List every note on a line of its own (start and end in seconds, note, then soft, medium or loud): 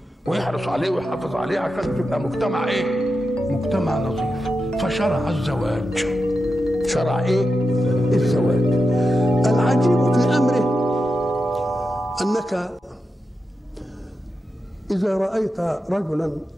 0.26 1.79 B2 medium
0.26 0.51 B4 medium
0.40 0.60 F#3 soft
0.52 0.73 F#4 soft
0.52 0.77 C#5 medium
0.65 0.86 C#4 soft
0.78 0.99 F#3 soft
0.78 1.03 D5 medium
0.91 1.12 F#4 soft
1.04 1.25 B3 soft
1.04 1.30 E5 medium
1.17 1.38 F#3 soft
1.31 1.51 F#4 medium
1.31 1.56 D5 medium
1.44 1.64 C#4 soft
1.57 1.78 F#3 medium
1.57 1.82 C#5 medium
1.70 1.83 F#4 soft
1.83 3.33 B2 medium
1.83 2.07 B4 medium
1.95 2.15 A3 soft
2.08 2.28 B3 soft
2.08 2.33 C#5 medium
2.21 2.41 C#4 medium
2.34 2.54 A3 medium
2.34 2.58 A4 medium
2.47 2.67 B3 soft
2.59 2.80 A3 medium
2.59 2.66 B4 medium
2.66 2.73 B4 medium
2.73 2.93 B3 medium
2.73 2.80 B4 medium
2.80 2.86 B4 medium
2.85 3.06 A3 medium
2.85 2.93 B4 medium
2.93 3.01 B4 medium
2.98 3.19 C#4 medium
2.98 3.07 B4 medium
3.07 3.14 B4 medium
3.11 3.32 A3 medium
3.11 3.21 B4 medium
3.21 3.37 B3 medium
3.21 3.28 B4 medium
3.28 3.34 B4 medium
3.37 4.97 F#2 medium
3.37 3.62 C#5 medium
3.50 3.71 A3 medium
3.64 3.85 A4 medium
3.64 3.89 D5 medium
3.77 3.98 E4 medium
3.90 4.12 A3 medium
3.90 4.16 E5 medium
4.04 4.25 A4 medium
4.18 4.39 C#3 medium
4.18 4.44 F#5 loud
4.32 4.53 A3 medium
4.45 4.67 A4 medium
4.45 4.72 F#5 loud
4.59 4.82 E4 medium
4.73 4.96 A3 medium
4.73 5.00 E5 loud
4.88 5.02 A4 medium
5.01 6.87 F#2 medium
5.01 5.58 D5 loud
5.15 5.39 D4 medium
5.31 5.54 F#3 medium
5.45 5.69 E4 medium
5.61 5.85 D4 medium
5.61 5.90 C5 medium
5.76 6.01 F#3 medium
5.92 6.17 D4 medium
5.92 6.00 A#4 medium
6.00 6.07 A#4 medium
6.07 6.33 F#3 medium
6.07 6.15 A#4 medium
6.15 6.22 A#4 medium
6.22 6.50 D4 medium
6.22 6.29 A#4 medium
6.29 6.36 A#4 medium
6.36 6.44 A#4 medium
6.41 6.68 E4 medium
6.41 6.52 A#4 medium
6.52 6.59 A#4 medium
6.58 6.85 D4 medium
6.58 6.67 A#4 medium
6.67 6.74 A#4 medium
6.74 6.91 F#3 medium
6.74 6.81 A#4 medium
6.81 6.88 A#4 medium
6.92 7.03 B2 medium
6.92 6.99 B4 medium
6.99 7.13 B2 medium
6.99 7.06 B4 medium
7.06 7.14 B4 medium
7.13 7.25 B2 medium
7.13 7.24 F#3 medium
7.13 7.21 B4 medium
7.21 7.32 F#3 medium
7.21 7.27 B4 medium
7.25 7.35 B2 medium
7.25 7.33 B4 medium
7.32 7.43 B2 medium
7.32 7.41 F#3 medium
7.32 7.40 B4 medium
7.37 7.50 F#3 medium
7.37 7.45 B3 medium
7.37 7.47 B4 medium
7.43 7.53 B2 medium
7.43 7.53 B3 soft
7.43 7.54 B4 medium
7.50 7.63 B2 medium
7.50 7.60 F#3 medium
7.50 7.62 B3 medium
7.54 7.61 B4 medium
7.60 7.73 B2 medium
7.60 7.69 F#3 medium
7.60 7.70 B3 medium
7.60 7.68 D4 medium
7.60 7.68 B4 medium
7.68 7.78 F#3 medium
7.68 7.78 B3 medium
7.68 7.75 D4 soft
7.68 7.76 B4 medium
7.73 7.83 B2 medium
7.73 7.82 D4 medium
7.73 7.82 B4 medium
7.78 7.87 F#3 medium
7.78 7.87 B3 medium
7.78 7.89 B4 medium
7.82 7.92 B2 medium
7.82 7.90 D4 soft
7.82 7.91 F#4 medium
7.87 7.98 F#3 medium
7.87 7.96 B3 medium
7.87 7.98 D4 medium
7.87 7.97 B4 medium
7.91 8.03 B2 medium
7.91 7.98 F#4 soft
7.96 8.08 F#3 medium
7.96 8.04 B3 soft
7.96 8.06 D4 soft
7.96 8.05 F#4 soft
7.96 8.05 B4 medium
8.03 8.14 B2 medium
8.03 8.13 B3 medium
8.03 8.14 D4 medium
8.03 8.13 F#4 soft
8.03 8.12 B4 medium
8.08 8.16 F#3 medium
8.08 8.19 G#4 medium
8.08 8.19 B4 medium
8.13 8.24 B2 medium
8.13 8.25 F#3 medium
8.13 8.22 B3 soft
8.13 8.22 D4 soft
8.13 8.20 F#4 soft
8.19 8.31 B3 medium
8.19 8.30 D4 soft
8.19 8.28 F#4 soft
8.19 8.28 G#4 soft
8.19 8.26 B4 medium
8.24 8.34 B2 medium
8.24 8.34 F#3 medium
8.24 8.35 F#4 soft
8.24 8.36 G#4 soft
8.24 8.32 B4 medium
8.30 8.43 B2 medium
8.30 8.43 F#3 medium
8.30 8.39 B3 medium
8.30 8.37 D4 soft
8.30 8.37 B4 medium
8.35 8.46 D4 medium
8.35 8.42 F#4 soft
8.35 8.42 G#4 soft
8.35 8.45 B4 medium
8.39 8.48 B3 medium
8.39 8.50 F#4 soft
8.39 8.50 G#4 soft
8.43 8.54 B2 medium
8.43 8.52 F#3 medium
8.43 8.53 D4 soft
8.43 8.53 B4 medium
8.48 8.56 B3 medium
8.48 8.57 F#4 soft
8.48 8.58 G#4 soft
8.52 8.64 B2 medium
8.52 8.62 F#3 medium
8.52 8.64 B3 medium
8.52 8.61 D4 medium
8.52 8.60 B4 medium
8.57 8.69 D4 soft
8.57 8.64 F#4 soft
8.57 8.66 G#4 soft
8.57 8.67 B4 medium
8.62 8.74 B2 medium
8.62 8.71 F#3 medium
8.62 8.73 B3 medium
8.62 8.72 F#4 soft
8.62 8.72 G#4 soft
8.62 8.72 D5 medium
8.67 8.77 D4 medium
8.67 8.74 B4 medium
8.71 8.85 B2 medium
8.71 8.82 F#3 medium
8.71 8.80 B3 medium
8.71 8.79 F#4 soft
8.71 8.81 G#4 soft
8.71 8.81 B4 medium
8.71 8.79 D5 soft
8.77 8.90 B3 medium
8.77 8.83 D4 soft
8.77 8.88 F#4 soft
8.77 8.88 G#4 soft
8.77 8.88 B4 medium
8.77 8.86 D5 medium
8.82 8.94 B2 medium
8.82 8.91 F#3 medium
8.82 8.91 D4 medium
8.86 8.98 B3 medium
8.86 8.95 F#4 soft
8.86 8.97 G#4 soft
8.86 8.95 B4 soft
8.86 8.92 D5 soft
8.91 9.04 B2 medium
8.91 9.00 F#3 medium
8.91 8.98 D4 soft
8.91 9.02 F#4 soft
8.91 8.99 D5 medium
8.91 8.99 F#5 medium
8.95 9.07 B3 medium
8.95 9.06 D4 medium
8.95 9.05 G#4 soft
8.95 9.03 B4 medium
8.95 9.06 D5 soft
8.95 9.06 F#5 soft
9.00 9.09 F#3 medium
9.00 9.09 F#4 soft
9.00 9.10 B4 medium
9.04 9.14 B2 medium
9.04 9.14 B3 medium
9.04 9.13 D4 soft
9.04 9.14 G#4 soft
9.04 9.13 D5 medium
9.04 9.12 F#5 soft
9.09 9.18 F#3 medium
9.09 9.17 F#4 soft
9.09 9.17 B4 medium
9.09 9.18 F#5 soft
9.13 9.23 B2 medium
9.13 9.23 B3 medium
9.13 9.21 D4 soft
9.13 9.24 F#4 soft
9.13 9.21 G#4 soft
9.13 9.21 D5 medium
9.17 9.28 F#3 medium
9.17 9.28 D4 soft
9.17 9.28 G#4 soft
9.17 9.24 B4 soft
9.17 9.27 D5 medium
9.17 9.26 F#5 medium
9.17 9.29 G#5 medium
9.23 9.33 B2 medium
9.23 9.31 B3 medium
9.23 9.31 F#4 soft
9.23 9.31 B4 medium
9.23 9.32 F#5 medium
9.27 9.37 F#3 medium
9.27 9.39 B3 medium
9.27 9.36 D4 medium
9.27 9.38 F#4 soft
9.27 9.37 G#4 soft
9.27 9.35 D5 medium
9.27 9.35 G#5 soft
9.31 9.43 B2 medium
9.31 9.39 B4 soft
9.31 9.42 D5 medium
9.31 9.38 F#5 soft
9.35 9.46 F#3 medium
9.35 9.49 B3 medium
9.35 9.42 D4 soft
9.35 9.45 F#4 soft
9.35 9.44 G#4 soft
9.35 9.46 B4 medium
9.35 9.44 F#5 soft
9.35 9.44 G#5 soft
9.42 9.54 B2 medium
9.42 9.54 F#3 medium
9.42 9.49 D4 soft
9.42 9.52 F#4 soft
9.42 9.52 G#4 soft
9.42 9.53 B4 soft
9.42 9.50 D5 soft
9.42 9.51 F#5 medium
9.42 9.51 G#5 soft
9.49 9.56 B3 medium
9.49 9.57 D4 soft
9.49 9.59 F#4 soft
9.49 9.61 G#4 soft
9.49 9.57 D5 medium
9.49 9.58 F#5 soft
9.49 9.58 G#5 soft
9.49 9.57 B5 medium
9.53 9.65 B2 medium
9.53 9.63 F#3 medium
9.53 9.65 B3 medium
9.53 9.61 B4 medium
9.57 9.65 D4 medium
9.57 9.67 F#4 soft
9.57 9.68 G#4 soft
9.57 9.68 B4 medium
9.57 9.63 D5 soft
9.57 9.65 F#5 soft
9.57 9.65 G#5 soft
9.57 9.64 B5 soft
9.63 9.76 B2 medium
9.63 9.72 F#3 medium
9.63 9.74 B3 soft
9.63 9.72 D4 soft
9.63 9.70 D5 medium
9.63 9.72 F#5 medium
9.63 9.71 G#5 soft
9.63 9.70 B5 soft
9.67 9.75 F#4 soft
9.67 9.76 G#4 soft
9.67 9.75 B4 medium
9.67 9.77 D5 medium
9.67 9.79 G#5 soft
9.67 9.77 B5 soft
9.72 9.80 F#3 medium
9.72 9.82 B3 medium
9.72 9.80 D4 medium
9.72 9.82 F#4 soft
9.72 9.81 B4 medium
9.72 9.79 F#5 medium
9.76 9.85 B2 medium
9.76 9.87 D4 medium
9.76 9.84 G#4 soft
9.76 9.84 D5 medium
9.76 9.85 F#5 soft
9.76 9.86 G#5 soft
9.76 9.85 B5 soft
9.80 9.89 F#3 medium
9.80 9.91 B3 medium
9.80 9.91 F#4 soft
9.80 9.88 B4 medium
9.80 9.91 D5 medium
9.80 9.88 D6 soft
9.84 9.96 B2 medium
9.84 9.95 D4 medium
9.84 9.92 G#4 soft
9.84 9.95 B4 soft
9.84 9.90 F#5 soft
9.84 9.94 G#5 soft
9.84 9.91 B5 soft
9.84 9.94 D6 soft
9.89 9.97 F#3 medium
9.89 9.99 B3 medium
9.89 9.98 F#4 soft
9.89 10.00 G#4 soft
9.89 9.99 D5 medium
9.89 9.97 F#5 medium
9.89 9.98 B5 soft
9.94 10.06 B2 medium
9.94 10.07 F#3 medium
9.94 10.03 D4 medium
9.94 10.01 B4 medium
9.94 10.04 F#5 medium
9.94 10.01 G#5 soft
9.94 10.00 D6 soft
9.98 10.08 B3 soft
9.98 10.06 F#4 soft
9.98 10.08 G#4 soft
9.98 10.08 B4 medium
9.98 10.06 D5 soft
9.98 10.09 G#5 soft
9.98 10.05 B5 soft
9.98 10.07 D6 soft
10.03 10.18 B2 medium
10.03 10.11 D4 medium
10.03 10.13 F#4 soft
10.03 10.13 D5 medium
10.03 10.10 F#5 medium
10.03 10.12 B5 soft
10.03 10.13 D6 soft
10.07 10.17 F#3 medium
10.07 10.16 B3 medium
10.07 10.19 D4 soft
10.07 10.16 G#4 soft
10.07 10.15 B4 medium
10.07 10.17 F#5 medium
10.07 10.16 G#5 soft
10.12 10.25 B3 medium
10.12 10.21 F#4 soft
10.12 10.24 G#4 soft
10.12 10.22 B4 medium
10.12 10.20 D5 soft
10.12 10.23 G#5 soft
10.12 10.19 B5 soft
10.12 10.19 D6 soft
10.12 12.38 F#6 medium
10.17 10.25 F#3 medium
10.17 10.27 D4 soft
10.17 10.28 D5 medium
10.17 10.24 F#5 medium
10.17 10.27 B5 soft
10.17 10.25 D6 soft
10.21 10.29 F#4 soft
10.21 10.32 G#4 soft
10.21 10.29 B4 medium
10.21 10.30 F#5 soft
10.21 10.30 G#5 soft
10.25 10.33 F#3 medium
10.25 10.34 B3 medium
10.25 10.34 D4 soft
10.25 10.36 F#4 soft
10.25 10.37 B4 medium
10.25 10.34 D5 soft
10.25 10.34 B5 soft
10.25 10.32 D6 soft
10.30 10.40 F#3 medium
10.30 10.43 B3 soft
10.30 10.41 D4 medium
10.30 10.41 G#4 soft
10.30 10.42 D5 medium
10.30 10.37 F#5 medium
10.30 10.37 G#5 soft
10.30 10.40 B5 soft
10.30 10.39 D6 soft
10.36 10.44 F#4 soft
10.36 10.44 B4 medium
10.36 10.44 F#5 medium
10.36 10.45 G#5 soft
10.36 10.45 D6 soft
10.40 10.52 B3 medium
10.40 10.48 D4 soft
10.40 10.51 F#4 soft
10.40 10.49 G#4 soft
10.40 10.51 B4 medium
10.40 10.49 D5 soft
10.40 10.50 F#5 soft
10.40 10.46 B5 soft
10.45 10.56 D4 medium
10.45 10.52 G#5 soft
10.45 10.54 B5 soft
10.45 10.51 D6 soft
10.49 10.63 B3 medium
10.49 10.59 F#4 soft
10.49 10.58 G#4 soft
10.49 10.58 B4 medium
10.49 10.57 D5 medium
10.49 10.56 F#5 medium
10.49 10.58 G#5 soft
10.49 10.58 D6 soft
10.54 10.62 D4 soft
10.54 10.64 D5 soft
10.54 10.63 F#5 medium
10.54 10.60 B5 soft
10.58 10.66 F#4 soft
10.58 10.66 G#4 soft
10.58 10.64 B4 medium
10.58 10.65 G#5 soft
10.58 10.67 B5 soft
10.58 10.65 D6 soft
10.62 10.70 D4 medium
10.62 10.75 F#4 soft
10.62 10.74 G#4 soft
10.62 10.71 B4 medium
10.62 10.72 D5 medium
10.62 10.69 F#5 medium
10.62 10.73 G#5 soft
10.62 10.71 D6 soft
10.67 10.77 D4 medium
10.67 10.79 B4 soft
10.67 10.77 F#5 soft
10.67 10.74 B5 soft
10.71 10.82 F#4 soft
10.71 10.82 G#4 soft
10.71 10.80 D5 medium
10.71 10.80 G#5 soft
10.71 10.82 B5 soft
10.71 10.77 D6 soft
10.77 10.87 D4 medium
10.77 10.85 B4 medium
10.77 10.87 D5 medium
10.77 10.83 F#5 medium
10.77 10.88 G#5 soft
10.77 10.84 D6 soft
10.82 10.90 F#4 soft
10.82 10.91 G#4 soft
10.82 10.93 B4 medium
10.82 10.89 F#5 soft
10.82 10.89 B5 soft
10.82 10.90 D6 soft
10.87 10.97 F#4 soft
10.87 10.95 D5 medium
10.87 10.95 F#5 medium
10.87 10.94 G#5 soft
10.87 10.95 B5 soft
10.87 10.97 D6 soft
10.91 10.98 G#4 soft
10.91 10.99 B4 medium
10.91 11.02 D5 medium
10.91 11.02 G#5 soft
10.95 11.04 F#4 soft
10.95 11.06 G#4 soft
10.95 11.06 B4 medium
10.95 11.02 F#5 soft
10.95 11.01 B5 soft
10.95 11.03 D6 soft
11.01 11.11 F#4 soft
11.01 11.09 D5 soft
11.01 11.08 F#5 soft
11.01 11.09 G#5 soft
11.01 11.09 B5 soft
11.01 11.11 D6 soft
11.06 11.14 G#4 soft
11.06 11.13 B4 medium
11.06 11.16 D5 medium
11.06 11.16 F#5 soft
11.06 11.17 G#5 soft
11.06 11.15 B5 soft
11.11 11.22 G#4 soft
11.11 11.20 B4 medium
11.11 11.17 D6 soft
11.15 11.23 D5 medium
11.15 11.23 F#5 medium
11.15 11.23 G#5 soft
11.15 11.23 B5 soft
11.15 11.24 D6 soft
11.20 11.29 G#4 soft
11.20 11.27 B4 medium
11.20 11.31 D5 medium
11.20 11.29 F#5 soft
11.20 11.31 G#5 soft
11.20 11.29 B5 soft
11.20 11.31 D6 soft
11.27 11.37 G#4 soft
11.27 11.35 B4 medium
11.27 11.38 D5 medium
11.27 11.35 F#5 medium
11.27 11.39 G#5 soft
11.27 11.35 B5 soft
11.27 11.37 D6 soft
11.35 11.42 B4 medium
11.35 11.45 D5 medium
11.35 11.40 F#5 soft
11.35 11.46 G#5 soft
11.35 11.42 B5 soft
11.35 11.43 D6 soft
11.40 11.48 B4 soft
11.40 11.47 F#5 soft
11.40 11.49 B5 soft
11.40 11.50 D6 soft
11.45 11.56 B4 medium
11.45 11.52 D5 medium
11.45 11.53 F#5 soft
11.45 11.53 G#5 soft
11.49 11.59 D5 medium
11.49 11.56 B5 soft
11.49 11.57 D6 soft
11.53 11.64 B4 medium
11.53 11.60 F#5 medium
11.53 11.61 G#5 soft
11.53 11.63 B5 soft
11.53 11.63 D6 soft
11.59 11.66 D5 medium
11.59 11.66 F#5 soft
11.59 11.68 G#5 soft
11.59 11.69 B5 soft
11.63 11.74 D5 medium
11.63 11.72 F#5 medium
11.63 11.70 D6 soft
11.68 11.76 G#5 soft
11.68 11.76 B5 soft
11.68 11.77 D6 soft
11.72 11.81 D5 soft
11.72 11.79 F#5 soft
11.72 11.83 G#5 soft
11.72 11.83 B5 soft
11.77 11.85 F#5 medium
11.77 11.83 D6 soft
11.81 11.90 D5 medium
11.81 11.90 G#5 soft
11.81 11.89 B5 soft
11.81 11.89 D6 soft
11.85 11.91 F#5 soft
11.85 11.96 B5 soft
11.89 11.98 F#5 medium
11.89 11.97 G#5 soft
11.89 11.97 D6 soft
11.96 12.05 F#5 medium
11.96 12.05 G#5 soft
11.96 12.02 B5 soft
11.96 12.04 D6 soft
12.02 12.12 F#5 soft
12.02 12.12 G#5 soft
12.02 12.09 B5 soft
12.02 12.11 D6 soft
12.09 12.18 F#5 soft
12.09 12.20 G#5 soft
12.09 12.15 B5 soft
12.09 12.17 D6 soft
12.15 12.22 B5 soft
12.15 12.24 D6 soft
12.20 12.27 G#5 soft
12.20 12.29 B5 soft
12.24 12.33 G#5 soft
12.24 12.31 D6 soft
12.29 12.35 B5 soft
12.29 12.38 D6 soft
12.33 12.39 G#5 soft
12.33 12.38 B5 soft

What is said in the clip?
ويحرص عليه ويحافظ عليه عشان تبقى مجتمع إيه؟ مجتمع نظيف فشرع الزواج. شرع إيه؟ الزواج. العجيب في أمره أنك إذا رأيت رجلا